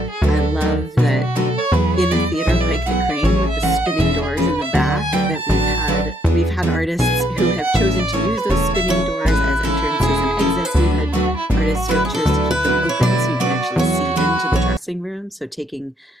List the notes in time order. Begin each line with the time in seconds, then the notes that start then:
0.10 G#4
0.22 D2 D3 F#3 A3 D4 F#4 A4 B4
0.61 D3 F#3 A3 D4 F#4 B4
0.97 B2 D3 F#3 A3 D4 F#4 B4
1.22 F#4
1.36 D3 F#3 A3 D4 F#4 A4 B4
1.58 C#5
1.72 E2 E3 F#3 B3 E4 G#4 B4
1.96 C#5
2.11 E3 F#3 B3 E4 G#4 D5
2.35 D#5
2.47 B1 E3 F#3 B3 E4 G#4 E5
2.60 D5
2.73 E5
2.86 E3 F#3 B3 E4 G#4 F#5
3.10 D5
3.23 A1 C#3 E3 G#3 A3 C#4 E4 G#4 A4 C#5
3.48 E5
3.62 C#3 E3 G#3 A3 C#4 E4 G#4 A4 F#5
3.86 D#5
3.99 E1 C#3 E3 G#3 A3 C#4 E4 G#4 A4 E5
4.23 G#4
4.37 C#3 E3 G#3 A3 C#4 E4 G#4 A4 B4
4.61 E5
4.74 D2 D3 F#3 A3 D4 F#4 B4 F#5
4.98 G#5
5.13 D3 F#3 A3 D4 F#4 B4 G5
5.36 A5
5.49 A1 D3 F#3 A3 D4 F#4 B4
5.88 D3 F#3 A3 D4 F#4 B4
6.24 E2 E3 B3 D4 G#4 B4
6.63 E3 B3 D4 G#4 B4
6.99 B1 E3 B3 D4 G#4 B4 G#5
7.22 B4
7.37 E3 B3 D4 G#4 B4 D5
7.61 F#5
7.74 A1 C#3 E3 A3 C#4 E4 A4 E5
7.99 D5
8.12 C#3 E3 A3 C#4 E4 A4 C#5
8.37 B4
8.50 E1 C#3 E3 A3 C#4 E4 A4 C#5
8.74 E5
8.88 C#3 E3 A3 C#4 E4 A4 C#5
9.20 D#4
9.25 A1 C#3 E3 G#3 A3 C#4 E4 G#4 A4 B4
9.63 C#3 E3 G#3 A3 C#4 E4 G#4 A4
10.00 E1 C#3 E3 G#3 A3 C#4 E4 G#4 A4
10.39 C#3 E3 G#3 A3 C#4 E4 G#4 A4
10.65 B4
10.75 D2 D3 F#3 A3 D4 F#4 B4
11.13 D3 F#3 A3 D4 F#4 B4
11.37 E4
11.50 A1 D3 F#3 A3 D4 F#4 B4
11.75 F#4
11.88 D3 F#3 A3 D4 E4 F#4 B4
12.05 G#4
12.13 D4 A4
12.25 D2 D3 F#3 A3 D4 E4 F#4 B4
12.51 B4
12.64 D3 F#3 A3 D4 F#4 B4
12.89 C#5
13.01 B2 D3 F#3 A3 D4 F#4 B4 D5
13.40 D3 F#3 A3 D4 F#4 B4 D5
13.76 E2 E3 F#3 B3 E4 F#4 G#4 C#5
14.16 E3 F#3 B3 E4 G#4 B4
14.52 B1 E3 F#3 B3 E4 G#4 C#5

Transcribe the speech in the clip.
I love that in a theater like the Kraine with the spinning doors in the back that we've had we've had artists who have chosen to use those spinning doors as entrances and exits we've had artists who have chose to keep them open so you can actually see into the dressing room so taking